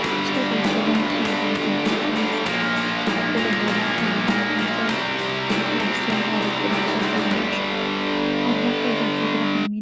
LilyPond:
<<
  \new Staff \with { instrumentName = "Distorted electric guitar" } { \clef bass \time 4/4 \key g \minor \tempo 4 = 99 <g, d g>4 <g, d g>8 <g, d g>8 <g, d g>4 <g, d g>8 <g, d g>8 | <bes, f bes>4 <bes, f bes>8 <bes, f bes>8 <bes, f bes>4 <bes, f bes>8 <bes, f bes>8 | <c g c'>4 <c g c'>8 <c g c'>8 <c g c'>4 <c g c'>8 <c g c'>8 | <g, d g>1 | }
  \new Staff \with { instrumentName = "Distorted electric guitar" } { \clef bass \time 4/4 \key g \minor <g, d g>4 <g, d g>8 <g, d g>8 <g, d g>4 <g, d g>8 <g, d g>8 | <bes, f bes>4 <bes, f bes>8 <bes, f bes>8 <bes, f bes>4 <bes, f bes>8 <bes, f bes>8 | <c g c'>4 <c g c'>8 <c g c'>8 <c g c'>4 <c g c'>8 <c g c'>8 | <g, d g>1 | }
  \new Staff \with { instrumentName = "Picked electric bass" } { \clef bass \time 4/4 \key g \minor g,,8 g,,8 g,,8 g,,8 g,,8 g,,8 g,,8 g,,8 | bes,,4 bes,,8 bes,8 bes,,8 bes,,8 bes,8 bes,,8 | c,8 c,8 c,8 c,8 c,8 c,8 c,8 c,8 | g,,1 | }
  \new DrumStaff \with { instrumentName = "Drums" } \drummode { \time 4/4 <hh bd>8 hh8 <hh sn>8 <hh bd>16 bd16 <hh bd>8 <hh bd>8 <hh sn>8 hh8 | <hh bd>16 sn16 hh8 <hh sn>8 <hh bd>16 bd16 <hh bd>16 sn16 <hh bd>8 <hh sn>8 hh8 | <hh bd>8 hh8 <hh sn>8 <hh bd>16 bd16 <bd sn>8 sn8 sn16 sn16 sn16 sn16 | <bd tomfh>4 r4 r4 r4 | }
>>